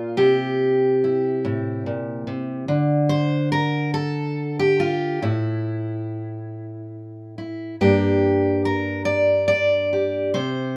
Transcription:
0, 0, Header, 1, 2, 480
1, 0, Start_track
1, 0, Tempo, 836820
1, 99, Time_signature, 6, 3, 24, 8
1, 2018, Tempo, 851064
1, 6102, End_track
2, 0, Start_track
2, 0, Title_t, "Steel-string acoustic guitar"
2, 0, Program_c, 0, 25
2, 0, Note_on_c, 0, 46, 59
2, 0, Note_on_c, 0, 65, 84
2, 98, Note_on_c, 0, 67, 78
2, 101, Note_off_c, 0, 65, 0
2, 101, Note_on_c, 0, 48, 69
2, 104, Note_off_c, 0, 46, 0
2, 596, Note_on_c, 0, 64, 46
2, 829, Note_on_c, 0, 45, 64
2, 1064, Note_off_c, 0, 45, 0
2, 1068, Note_on_c, 0, 46, 59
2, 1296, Note_off_c, 0, 48, 0
2, 1302, Note_on_c, 0, 48, 59
2, 1303, Note_off_c, 0, 46, 0
2, 1536, Note_off_c, 0, 48, 0
2, 1537, Note_off_c, 0, 67, 0
2, 1539, Note_on_c, 0, 50, 73
2, 1556, Note_off_c, 0, 64, 0
2, 1775, Note_on_c, 0, 72, 97
2, 2016, Note_off_c, 0, 72, 0
2, 2018, Note_on_c, 0, 70, 98
2, 2253, Note_off_c, 0, 70, 0
2, 2255, Note_on_c, 0, 69, 96
2, 2619, Note_off_c, 0, 69, 0
2, 2625, Note_on_c, 0, 67, 89
2, 2740, Note_on_c, 0, 65, 83
2, 2954, Note_off_c, 0, 50, 0
2, 2978, Note_off_c, 0, 65, 0
2, 2980, Note_on_c, 0, 64, 68
2, 2984, Note_off_c, 0, 67, 0
2, 2984, Note_on_c, 0, 45, 68
2, 4187, Note_off_c, 0, 64, 0
2, 4196, Note_on_c, 0, 64, 43
2, 4402, Note_off_c, 0, 45, 0
2, 4405, Note_off_c, 0, 64, 0
2, 4438, Note_on_c, 0, 43, 67
2, 4439, Note_on_c, 0, 67, 80
2, 4441, Note_on_c, 0, 58, 46
2, 4446, Note_on_c, 0, 62, 46
2, 4911, Note_off_c, 0, 67, 0
2, 4913, Note_on_c, 0, 70, 85
2, 5137, Note_off_c, 0, 70, 0
2, 5139, Note_on_c, 0, 74, 101
2, 5373, Note_off_c, 0, 74, 0
2, 5379, Note_on_c, 0, 74, 102
2, 5633, Note_on_c, 0, 67, 47
2, 5837, Note_off_c, 0, 67, 0
2, 5838, Note_off_c, 0, 58, 0
2, 5858, Note_off_c, 0, 74, 0
2, 5865, Note_off_c, 0, 43, 0
2, 5865, Note_on_c, 0, 72, 83
2, 5868, Note_on_c, 0, 48, 74
2, 5882, Note_off_c, 0, 62, 0
2, 6102, Note_off_c, 0, 48, 0
2, 6102, Note_off_c, 0, 72, 0
2, 6102, End_track
0, 0, End_of_file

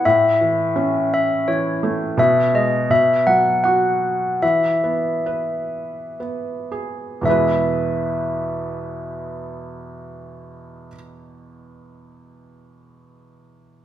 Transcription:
0, 0, Header, 1, 3, 480
1, 0, Start_track
1, 0, Key_signature, 4, "major"
1, 0, Tempo, 710900
1, 34, Time_signature, 3, 2, 24, 8
1, 1474, Tempo, 731707
1, 2434, Tempo, 783290
1, 2914, Tempo, 841515
1, 3394, Tempo, 937500
1, 3874, Tempo, 1056338
1, 4354, Tempo, 1104972
1, 7212, End_track
2, 0, Start_track
2, 0, Title_t, "Handbells"
2, 0, Program_c, 0, 14
2, 37, Note_on_c, 0, 76, 88
2, 760, Note_off_c, 0, 76, 0
2, 768, Note_on_c, 0, 76, 80
2, 985, Note_off_c, 0, 76, 0
2, 998, Note_on_c, 0, 73, 71
2, 1330, Note_off_c, 0, 73, 0
2, 1481, Note_on_c, 0, 76, 82
2, 1715, Note_on_c, 0, 75, 71
2, 1719, Note_off_c, 0, 76, 0
2, 1950, Note_on_c, 0, 76, 81
2, 1956, Note_off_c, 0, 75, 0
2, 2185, Note_on_c, 0, 78, 81
2, 2197, Note_off_c, 0, 76, 0
2, 2421, Note_off_c, 0, 78, 0
2, 2429, Note_on_c, 0, 78, 73
2, 2911, Note_on_c, 0, 76, 72
2, 2924, Note_off_c, 0, 78, 0
2, 4088, Note_off_c, 0, 76, 0
2, 4349, Note_on_c, 0, 76, 64
2, 5934, Note_off_c, 0, 76, 0
2, 7212, End_track
3, 0, Start_track
3, 0, Title_t, "Felt piano"
3, 0, Program_c, 1, 0
3, 0, Control_c, 1, 64, 127
3, 37, Note_on_c, 1, 45, 66
3, 42, Control_c, 1, 64, 0
3, 177, Control_c, 1, 64, 127
3, 277, Note_on_c, 1, 52, 46
3, 512, Note_on_c, 1, 61, 45
3, 989, Note_off_c, 1, 52, 0
3, 999, Note_on_c, 1, 52, 49
3, 1236, Note_on_c, 1, 57, 47
3, 1445, Note_off_c, 1, 61, 0
3, 1448, Note_off_c, 1, 45, 0
3, 1462, Note_off_c, 1, 52, 0
3, 1467, Note_off_c, 1, 57, 0
3, 1468, Note_on_c, 1, 47, 70
3, 1482, Control_c, 1, 64, 0
3, 1599, Control_c, 1, 64, 127
3, 1707, Note_on_c, 1, 56, 43
3, 1929, Note_off_c, 1, 47, 0
3, 1938, Note_off_c, 1, 56, 0
3, 1945, Note_on_c, 1, 47, 53
3, 1955, Control_c, 1, 64, 0
3, 2082, Control_c, 1, 64, 127
3, 2186, Note_on_c, 1, 54, 43
3, 2437, Note_on_c, 1, 66, 49
3, 2888, Note_off_c, 1, 47, 0
3, 2891, Note_off_c, 1, 54, 0
3, 2900, Note_off_c, 1, 66, 0
3, 2909, Note_on_c, 1, 52, 57
3, 2919, Control_c, 1, 64, 0
3, 3018, Control_c, 1, 64, 127
3, 3145, Note_on_c, 1, 59, 44
3, 3389, Note_on_c, 1, 71, 43
3, 3861, Note_off_c, 1, 59, 0
3, 3869, Note_on_c, 1, 59, 37
3, 4105, Note_on_c, 1, 68, 43
3, 4331, Note_on_c, 1, 40, 51
3, 4333, Note_off_c, 1, 71, 0
3, 4334, Note_off_c, 1, 52, 0
3, 4337, Note_off_c, 1, 59, 0
3, 4338, Note_on_c, 1, 47, 44
3, 4344, Note_off_c, 1, 68, 0
3, 4346, Note_on_c, 1, 56, 40
3, 4352, Note_on_c, 1, 59, 39
3, 4359, Control_c, 1, 64, 0
3, 4360, Note_on_c, 1, 64, 45
3, 4368, Note_on_c, 1, 71, 53
3, 4436, Control_c, 1, 64, 127
3, 5916, Note_off_c, 1, 40, 0
3, 5923, Note_off_c, 1, 47, 0
3, 5931, Note_off_c, 1, 56, 0
3, 5936, Note_off_c, 1, 59, 0
3, 5945, Note_off_c, 1, 64, 0
3, 5952, Note_off_c, 1, 71, 0
3, 7212, End_track
0, 0, End_of_file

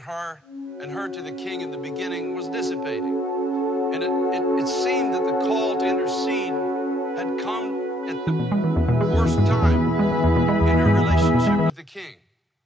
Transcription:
0, 0, Header, 1, 4, 480
1, 0, Start_track
1, 0, Key_signature, 3, "minor"
1, 0, Tempo, 491803
1, 391, Time_signature, 4, 2, 24, 8
1, 11418, End_track
2, 0, Start_track
2, 0, Title_t, "Synth texture"
2, 0, Program_c, 0, 99
2, 393, Note_on_c, 0, 71, 76
2, 11418, Note_off_c, 0, 71, 0
2, 11418, End_track
3, 0, Start_track
3, 0, Title_t, "Analog synth pad"
3, 0, Program_c, 1, 89
3, 391, Note_on_c, 1, 61, 79
3, 625, Note_on_c, 1, 66, 80
3, 1312, Note_on_c, 1, 69, 84
3, 8071, Note_off_c, 1, 69, 0
3, 8071, Note_on_c, 1, 52, 66
3, 8280, Note_on_c, 1, 76, 83
3, 8303, Note_on_c, 1, 59, 69
3, 8432, Note_on_c, 1, 68, 79
3, 9086, Note_on_c, 1, 83, 66
3, 9502, Note_off_c, 1, 66, 0
3, 9565, Note_off_c, 1, 61, 0
3, 11418, Note_off_c, 1, 52, 0
3, 11418, Note_off_c, 1, 59, 0
3, 11418, Note_off_c, 1, 68, 0
3, 11418, Note_off_c, 1, 76, 0
3, 11418, Note_off_c, 1, 83, 0
3, 11418, End_track
4, 0, Start_track
4, 0, Title_t, "Synth arpeggio sound"
4, 0, Program_c, 2, 84
4, 8071, Note_on_c, 2, 52, 77
4, 8107, Note_off_c, 2, 52, 0
4, 8191, Note_on_c, 2, 47, 68
4, 8227, Note_off_c, 2, 47, 0
4, 8311, Note_on_c, 2, 56, 90
4, 8401, Note_off_c, 2, 56, 0
4, 8431, Note_on_c, 2, 52, 71
4, 8467, Note_off_c, 2, 52, 0
4, 8551, Note_on_c, 2, 40, 93
4, 8587, Note_off_c, 2, 40, 0
4, 8671, Note_on_c, 2, 47, 95
4, 8761, Note_off_c, 2, 47, 0
4, 8791, Note_on_c, 2, 56, 92
4, 8851, Note_off_c, 2, 56, 0
4, 8913, Note_on_c, 2, 40, 68
4, 8972, Note_off_c, 2, 40, 0
4, 9032, Note_on_c, 2, 40, 73
4, 9092, Note_off_c, 2, 40, 0
4, 9151, Note_on_c, 2, 44, 90
4, 9241, Note_off_c, 2, 44, 0
4, 9272, Note_on_c, 2, 47, 70
4, 9331, Note_off_c, 2, 47, 0
4, 9393, Note_on_c, 2, 40, 95
4, 9452, Note_off_c, 2, 40, 0
4, 9512, Note_on_c, 2, 52, 74
4, 9548, Note_off_c, 2, 52, 0
4, 9632, Note_on_c, 2, 47, 69
4, 9668, Note_off_c, 2, 47, 0
4, 9752, Note_on_c, 2, 56, 92
4, 9842, Note_off_c, 2, 56, 0
4, 9872, Note_on_c, 2, 52, 76
4, 9908, Note_off_c, 2, 52, 0
4, 9992, Note_on_c, 2, 40, 95
4, 10028, Note_off_c, 2, 40, 0
4, 10111, Note_on_c, 2, 47, 90
4, 10201, Note_off_c, 2, 47, 0
4, 10231, Note_on_c, 2, 56, 96
4, 10291, Note_off_c, 2, 56, 0
4, 10352, Note_on_c, 2, 40, 69
4, 10412, Note_off_c, 2, 40, 0
4, 10471, Note_on_c, 2, 40, 77
4, 10531, Note_off_c, 2, 40, 0
4, 10593, Note_on_c, 2, 44, 95
4, 10682, Note_off_c, 2, 44, 0
4, 10711, Note_on_c, 2, 47, 71
4, 10771, Note_off_c, 2, 47, 0
4, 10831, Note_on_c, 2, 40, 92
4, 10891, Note_off_c, 2, 40, 0
4, 10950, Note_on_c, 2, 52, 74
4, 10987, Note_off_c, 2, 52, 0
4, 11070, Note_on_c, 2, 47, 73
4, 11107, Note_off_c, 2, 47, 0
4, 11191, Note_on_c, 2, 56, 91
4, 11281, Note_off_c, 2, 56, 0
4, 11310, Note_on_c, 2, 52, 72
4, 11347, Note_off_c, 2, 52, 0
4, 11418, End_track
0, 0, End_of_file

